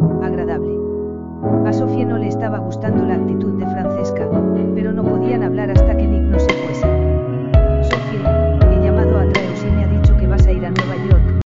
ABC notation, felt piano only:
X:1
M:4/4
L:1/16
Q:"Swing 16ths" 1/4=84
K:C#m
V:1 name="Felt piano"
z16 | z4 f =d B A2 z6 z | [Ec]3 [DB]3 [Fd]4 [Ge]4 [Ge]2 | [Fd]2 [DB]12 z2 |]
V:2 name="Felt piano"
[E,,G,B,DF]8 [A,,G,B,CE]8 | [=G,,A,B,=DF]8 [F,,A,CE^G]4 [B,,A,C^DF]4 | [C,B,C]16 | [F,G,D]2 z12 z2 |]